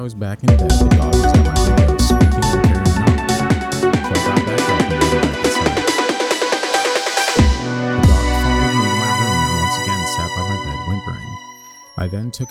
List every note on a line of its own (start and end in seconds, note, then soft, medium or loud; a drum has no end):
0.48 0.55 B3 medium
0.48 2.19 B3 medium
0.48 2.19 D4 medium
0.48 3.90 F#4 medium
0.48 0.55 D5 medium
0.48 kick loud
0.48 snare soft
0.48 closed hi-hat medium
0.48 riser medium
0.59 0.65 F#4 medium
0.59 0.66 F#4 medium
0.59 closed hi-hat soft
0.70 0.78 B1 medium
0.70 0.76 B3 medium
0.70 0.77 F#5 medium
0.70 open hi-hat loud
0.80 0.88 B1 medium
0.80 0.87 B3 medium
0.80 0.88 F#4 medium
0.80 closed hi-hat soft
0.91 0.98 F#4 medium
0.91 0.98 F#5 medium
0.91 kick loud
0.91 snare soft
0.91 closed hi-hat medium
1.02 1.08 B3 medium
1.02 1.09 F#4 medium
1.02 closed hi-hat soft
1.13 1.21 B1 medium
1.13 1.19 B3 medium
1.13 1.20 F#4 medium
1.13 open hi-hat medium
1.24 1.32 B1 medium
1.24 1.30 F#4 medium
1.24 1.31 F#5 medium
1.24 closed hi-hat soft
1.34 1.41 B3 medium
1.34 1.42 F#4 medium
1.34 kick loud
1.34 snare soft
1.34 closed hi-hat medium
1.45 1.52 B3 medium
1.45 1.52 F#5 medium
1.45 1.52 F#5 loud
1.45 closed hi-hat soft
1.56 1.64 A1 medium
1.56 1.62 F#4 medium
1.56 1.63 F#4 medium
1.56 open hi-hat loud
1.67 1.75 B1 medium
1.67 1.73 B3 medium
1.67 1.74 F#4 medium
1.67 closed hi-hat soft
1.78 1.84 B3 medium
1.78 1.85 D5 loud
1.78 1.85 D5 medium
1.78 kick loud
1.78 snare medium
1.78 closed hi-hat medium
1.88 1.95 F#4 medium
1.88 1.96 F#4 medium
1.88 closed hi-hat soft
1.99 2.07 B1 medium
1.99 2.06 B3 medium
1.99 open hi-hat medium
2.10 2.18 B1 medium
2.10 2.16 B3 medium
2.10 2.17 F#4 medium
2.10 closed hi-hat soft
2.21 3.92 A3 medium
2.21 3.92 C#4 medium
2.21 2.27 F#4 medium
2.21 2.28 F#5 medium
2.21 kick loud
2.21 snare medium
2.21 closed hi-hat medium
2.32 2.38 A3 medium
2.32 2.39 F#4 medium
2.32 closed hi-hat soft
2.42 2.50 F#1 medium
2.42 2.49 A3 medium
2.42 2.50 A5 medium
2.42 open hi-hat loud
2.53 2.61 F#1 medium
2.53 2.60 F#4 medium
2.53 closed hi-hat soft
2.64 2.70 A3 medium
2.64 2.71 A5 medium
2.64 kick loud
2.64 snare medium
2.64 closed hi-hat medium
2.75 2.81 A3 medium
2.75 2.82 F#4 medium
2.75 closed hi-hat soft
2.85 2.94 F#1 medium
2.85 2.93 F#4 medium
2.85 2.92 F#4 medium
2.85 kick medium
2.85 open hi-hat loud
2.96 3.04 F#1 medium
2.96 3.03 A3 medium
2.96 3.04 A5 medium
2.96 closed hi-hat soft
3.07 3.14 A3 medium
3.07 3.14 F#4 medium
3.07 kick loud
3.07 snare medium
3.07 closed hi-hat medium
3.18 3.24 F#4 medium
3.18 3.25 A5 loud
3.18 closed hi-hat soft
3.29 3.37 E1 medium
3.29 3.35 A3 medium
3.29 3.36 F#4 medium
3.29 open hi-hat loud
3.39 3.47 F#1 medium
3.39 3.46 A3 medium
3.39 3.47 F#4 medium
3.39 closed hi-hat soft
3.50 3.57 F#4 medium
3.50 3.57 F#5 medium
3.50 kick loud
3.50 snare medium
3.50 closed hi-hat medium
3.61 3.67 A3 medium
3.61 3.68 F#4 medium
3.61 closed hi-hat soft
3.72 3.80 F#1 medium
3.72 3.78 A3 medium
3.72 open hi-hat medium
3.83 3.91 F#1 medium
3.83 3.90 F#4 medium
3.83 3.89 F#4 medium
3.83 3.90 F#4 medium
3.83 closed hi-hat soft
3.93 7.35 E3 medium
3.93 4.00 B3 medium
3.93 5.64 B3 medium
3.93 5.64 D4 medium
3.93 5.64 F#4 medium
3.93 5.64 G4 medium
3.93 4.01 G5 medium
3.93 kick loud
3.93 snare medium
3.93 closed hi-hat medium
4.04 4.11 B3 medium
4.04 4.11 B4 medium
4.04 closed hi-hat soft
4.15 4.23 E1 medium
4.15 4.21 E4 medium
4.15 4.22 B5 medium
4.15 snare medium
4.15 open hi-hat loud
4.26 4.34 E1 medium
4.26 4.32 B3 medium
4.26 4.33 B4 medium
4.26 closed hi-hat soft
4.37 4.43 B3 medium
4.37 4.44 B5 medium
4.37 kick loud
4.37 snare medium
4.37 closed hi-hat medium
4.47 4.54 E4 medium
4.47 4.55 B4 medium
4.47 closed hi-hat soft
4.58 4.66 E1 loud
4.58 4.65 B3 medium
4.58 4.65 B4 medium
4.58 snare medium
4.58 open hi-hat loud
4.69 4.77 E1 medium
4.69 4.75 B3 medium
4.69 4.76 B5 medium
4.69 closed hi-hat soft
4.80 4.86 B3 medium
4.80 4.87 G5 medium
4.80 4.87 G5 loud
4.80 kick loud
4.80 snare medium
4.80 closed hi-hat medium
4.90 4.97 B3 medium
4.90 4.98 B4 medium
4.90 closed hi-hat soft
5.01 5.09 D1 loud
5.01 5.08 E4 medium
5.01 5.08 B5 medium
5.01 5.09 B5 medium
5.01 snare medium
5.01 open hi-hat loud
5.12 5.20 E1 medium
5.12 5.19 B3 medium
5.12 5.19 B4 medium
5.12 closed hi-hat soft
5.23 5.29 B3 medium
5.23 5.30 B5 medium
5.23 kick loud
5.23 snare medium
5.23 closed hi-hat medium
5.34 5.40 E4 medium
5.34 5.41 B4 medium
5.34 closed hi-hat soft
5.44 5.53 E1 medium
5.44 5.51 B3 medium
5.44 5.52 B4 medium
5.44 snare medium
5.44 open hi-hat medium
5.55 5.63 E1 medium
5.55 5.62 B3 medium
5.55 5.62 B5 medium
5.55 5.63 B5 medium
5.55 closed hi-hat soft
5.66 7.37 A3 medium
5.66 5.72 B3 medium
5.66 7.37 C#4 medium
5.66 5.73 G5 medium
5.66 5.73 G5 loud
5.66 kick loud
5.66 snare medium
5.66 closed hi-hat medium
5.77 5.83 B3 medium
5.77 5.84 B4 medium
5.77 snare medium
5.77 closed hi-hat soft
5.87 5.96 A1 loud
5.87 5.94 E4 medium
5.87 5.95 B5 medium
5.87 snare medium
5.87 open hi-hat loud
5.98 6.06 A1 medium
5.98 6.05 B3 medium
5.98 6.06 B4 medium
5.98 snare medium
5.98 closed hi-hat soft
6.09 6.16 B3 medium
6.09 6.16 G5 loud
6.09 6.16 G5 medium
6.09 kick loud
6.09 snare loud
6.09 closed hi-hat medium
6.20 6.27 B3 medium
6.20 6.27 B4 medium
6.20 snare medium
6.20 closed hi-hat soft
6.31 6.39 A1 loud
6.31 6.37 E4 medium
6.31 6.38 B5 medium
6.31 6.38 B5 loud
6.31 kick medium
6.31 snare loud
6.31 open hi-hat loud
6.42 6.50 A1 medium
6.42 6.48 B3 medium
6.42 6.49 B4 medium
6.42 snare medium
6.42 closed hi-hat soft
6.52 6.59 B3 medium
6.52 6.60 G5 medium
6.52 6.60 G5 loud
6.52 kick loud
6.52 snare loud
6.52 closed hi-hat medium
6.63 6.70 B3 medium
6.63 6.70 B4 medium
6.63 snare medium
6.63 closed hi-hat soft
6.74 6.82 A2 loud
6.74 6.80 B3 medium
6.74 6.81 G5 loud
6.74 snare loud
6.74 open hi-hat loud
6.85 6.93 A1 medium
6.85 6.91 B3 medium
6.85 6.92 B4 medium
6.85 snare medium
6.85 closed hi-hat soft
6.95 7.02 B3 medium
6.95 7.03 G5 loud
6.95 kick loud
6.95 snare loud
6.95 closed hi-hat medium
7.06 7.13 B3 medium
7.06 7.14 B4 medium
7.06 snare medium
7.06 closed hi-hat soft
7.17 7.25 A1 loud
7.17 7.24 B3 medium
7.17 7.24 G5 loud
7.17 snare loud
7.17 open hi-hat medium
7.28 7.36 A1 medium
7.28 7.34 B3 medium
7.28 7.35 B4 medium
7.28 snare loud
7.28 closed hi-hat soft
7.39 7.51 B1 medium
7.39 10.81 B2 medium
7.39 7.51 B3 loud
7.39 10.81 B3 medium
7.39 10.81 D4 medium
7.39 10.81 F#4 medium
7.39 10.81 F#5 medium
7.39 7.51 B5 loud
7.39 kick loud
7.39 snare medium
8.03 8.64 B1 loud
8.03 8.16 B3 loud
8.03 11.46 B5 loud
8.03 kick loud
8.03 crash medium